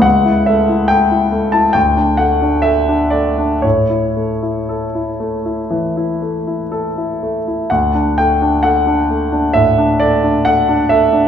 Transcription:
\new Staff \with { instrumentName = "Grand piano" } { \time 4/4 \key d \major \tempo 4 = 65 << { fis''8 e''8 g''8. a''16 g''8 fis''8 e''8 d''8 | cis''2. r4 | fis''8 g''8 fis''4 e''8 d''8 fis''8 e''8 | } \\ { cis,16 e'16 a16 e'16 a'16 e'16 a16 e'16 d,16 d'16 a16 d'16 a'16 d'16 a16 d'16 | a,16 e'16 a16 e'16 a'16 e'16 a16 e'16 e16 e'16 a16 e'16 a'16 e'16 a16 e'16 | d,16 d'16 a16 d'16 a'16 d'16 a16 d'16 a,16 d'16 a16 d'16 a'16 d'16 a16 d'16 | } >> }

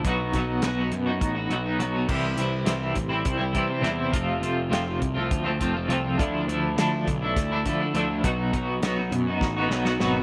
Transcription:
<<
  \new Staff \with { instrumentName = "Clean electric guitar" } { \time 7/8 \key b \minor \tempo 4 = 102 <b, fis b dis' fis'>8 <fis b dis' fis'>8 <b, fis b dis' fis'>16 <b dis' fis'>8 <b dis' fis'>8 <b dis' fis'>16 <fis b dis' fis'>16 <b dis' fis'>16 <b, fis b dis' fis'>16 <b dis' fis'>16 | <c e g c' e'>8 <e g c' e'>8 <c e g c' e'>16 <g c' e'>8 <g c' e'>8 <g c' e'>16 <e g c' e'>16 <g c' e'>16 <c e g c' e'>16 <g c' e'>16 | <f, c f a c' f'>8 <f a c' f'>8 <f, c f a c' f'>16 <f a c' f'>8 <f a c' f'>8 <f a c' f'>16 <f a c' f'>16 <f a c' f'>16 <f, c f a c' f'>16 <f a c' f'>16 | <d f a d' e'>8 <f a d' e'>8 <d f a d' e'>16 <a d' e'>8 <a d' e'>8 <a d' e'>16 <f a d' e'>16 <a d' e'>16 <d f a d' e'>16 <a d' e'>16 |
<b, fis b dis' fis'>8 <fis b dis' fis'>8 <b, fis b dis' fis'>16 <b dis' fis'>8 <b dis' fis'>8 <b dis' fis'>16 <fis b dis' fis'>16 <b dis' fis'>16 <b, fis b dis' fis'>16 <b dis' fis'>16 | }
  \new Staff \with { instrumentName = "Picked electric bass" } { \clef bass \time 7/8 \key b \minor b,,8 b,,8 b,,8 fis,8 a,,8 b,,8 b,,8 | c,8 c,8 c,8 a,,8 c,8 c8 e,8 | f,,8 f,,8 f,,8 c,8 d,8 f,,8 c,8 | d,8 d,8 d,8 b,,8 d,8 d8 d,8 |
b,,8 b,,8 b,,8 fis,8 a,,8 b,,8 gis,,8 | }
  \new DrumStaff \with { instrumentName = "Drums" } \drummode { \time 7/8 <hh bd>8 <hh bd sn>8 <hh sn>8 hh8 <hh bd>8 hh8 hh8 | <cymc bd>8 <hh sn>8 <hh sn>8 <hh bd>8 <hh bd>8 <hh bd>8 <hh sn>8 | <hh bd>8 hh8 <hh sn>8 <hh bd>8 <hh bd>8 <hh bd>8 hh8 | <hh bd>8 hh8 <hh sn>8 <hh bd>8 <hh bd sn>8 <hh bd>8 hh8 |
<hh bd>8 <hh bd>8 <hh sn>8 hh8 <bd sn>8 sn16 sn16 sn8 | }
>>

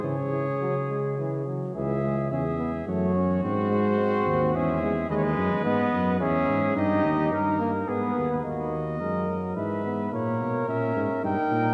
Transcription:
<<
  \new Staff \with { instrumentName = "Cornet" } { \time 3/4 \key cis \minor \tempo 4 = 107 cis''2~ cis''8 r8 | e''4 e''4 cis''4 | bis'2 e''4 | dis''32 cis''32 dis''8. dis''4 e''4 |
dis''4 ais'4 b'4 | dis''2 e''4 | cis''4 e''4 g''4 | }
  \new Staff \with { instrumentName = "Trumpet" } { \time 3/4 \key cis \minor gis'2~ gis'8 r8 | gis'4 gis'4 fis'4~ | fis'2 gis'4 | b'2 gis'4 |
g'4 ais'4 gis'4 | fis'4 ais'4 b'4 | ais'2 ais'4 | }
  \new Staff \with { instrumentName = "Trombone" } { \time 3/4 \key cis \minor e8 e8 fis8 gis8 e8 fis8 | e8 gis8 cis'8 b8 a8 cis'8 | bis8 gis8 bis4 cis'8 gis8 | gis4 b4 cis'4 |
dis'4. ais8 b4 | ais4 gis8 fis8 e8 b8 | ais4 cis'4 dis'4 | }
  \new Staff \with { instrumentName = "Tuba" } { \clef bass \time 3/4 \key cis \minor cis2~ cis8 r8 | cis,4 e,4 fis,4 | gis,4. dis,8 e,4 | dis,8 fis,8 gis,8 fis,8 e,8 gis,8 |
g,8 dis,8 g,4 gis,8 dis,8 | dis,4 fis,4 gis,4 | ais,8 b,8 ais,8 gis,8 g,8 ais,8 | }
>>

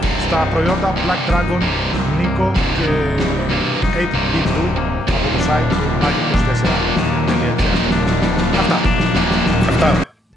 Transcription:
<<
  \new Staff \with { instrumentName = "Clean electric guitar" } { \time 4/4 \key c \minor \tempo 4 = 95 c,8 ees'8 g8 bes8 ees'8 bes8 c8 bes8 | c,8 ees'8 g8 bes8 ees'8 bes8 c8 bes8 | ees,8 d'8 g8 bes8 d'8 bes8 ees8 bes8 | ees,8 d'8 g8 bes8 d'8 bes8 ees8 bes8 | }
  \new Staff \with { instrumentName = "Distorted electric guitar" } { \clef bass \time 4/4 \key c \minor <c, g, c>8 <c, g,>8 <c, g,>8 <c, g, c>8 <c, g,>8 <c, g, c>8 <c, g,>8 <c, g,>8 | <c, g, c>8 <c, g,>8 <c, g,>8 <c, g, c>8 <c, g,>8 <c, g, c>8 <c, g,>8 <c, g,>8 | <ees, bes, ees>8 <ees, bes,>8 <ees, bes,>8 <ees, bes, ees>8 <ees, bes,>8 <ees, bes, ees>8 <ees, bes,>8 <ees, bes,>8 | <ees, bes, ees>8 <ees, bes,>8 <ees, bes,>8 <ees, bes, ees>8 <ees, bes,>8 <ees, bes, ees>8 <ees, bes,>8 <ees, bes,>8 | }
  \new Staff \with { instrumentName = "Fingered electric bass" } { \clef bass \time 4/4 \key c \minor c,,2 r8 c,,8 c,4 | c,,2 r8 c,,8 d,,4 | ees,,2 r8 ees,,8 ees,4 | ees,,2 r8 ees,,8 d,,4 | }
  \new DrumStaff \with { instrumentName = "Drums" } \drummode { \time 4/4 <cymc bd sn>4 sn4 <bd sn>4 sn4 | <bd sn>4 sn4 <bd sn>4 sn4 | <cymc bd sn>8 sn8 sn8 sn8 <bd sn>8 sn8 sn8 sn8 | <bd sn>16 sn16 sn16 sn16 sn16 sn16 sn16 sn16 <bd sn>16 sn16 sn16 sn16 sn16 sn32 sn32 sn32 sn32 sn16 | }
>>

